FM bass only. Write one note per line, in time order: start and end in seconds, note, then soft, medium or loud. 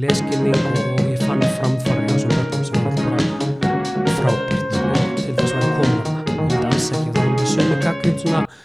0.10 0.19 C#2 loud
0.21 0.30 C#2 medium
0.43 0.52 C#2 medium
0.54 0.64 C#2 loud
0.65 0.74 C#3 loud
0.76 0.85 C#2 loud
0.98 1.07 C#2 loud
1.20 1.30 C#2 loud
1.31 1.41 C#2 loud
1.42 1.52 C2 medium
1.64 1.74 C#2 medium
1.86 1.96 C#2 loud
2.08 2.18 C#3 medium
2.31 2.40 C#2 medium
2.52 2.62 C#3 medium
2.74 2.84 C#2 loud
2.85 2.95 C#3 loud
2.96 3.06 C#2 loud
3.19 3.28 C#2 medium
3.41 3.50 C#3 loud
3.63 3.72 C#2 loud
3.74 3.83 C#2 medium
3.96 4.05 C#2 medium
4.07 4.16 C#2 loud
4.18 4.27 C#3 medium
4.29 4.38 C#2 loud
4.51 4.60 C#2 loud
4.73 4.82 C#2 loud
4.84 4.93 C#2 medium
4.95 5.05 C2 medium
5.17 5.27 C#2 medium
5.39 5.49 D#2 loud
5.61 5.71 D#3 medium
5.83 5.93 D#2 loud
6.05 6.15 D#3 loud
6.27 6.37 D#2 loud
6.38 6.48 D#3 medium
6.50 6.59 D#2 loud
6.72 6.81 D#2 loud
6.94 7.03 D#3 loud
7.16 7.25 C#2 loud
7.27 7.36 C#2 medium
7.49 7.58 C#2 loud
7.60 7.69 C#2 loud
7.71 7.80 C#3 loud
7.82 7.91 C#2 loud
8.04 8.13 C#2 loud
8.26 8.35 C#2 medium
8.37 8.45 C#2 medium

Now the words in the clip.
leskilning og, og ég fann framfarar hjá þessum börnum sem var náttúrulega bara frábært og til þess var ég komin aðna ég vildi alls ekki og það var náttúrulega sumi gaggrind svona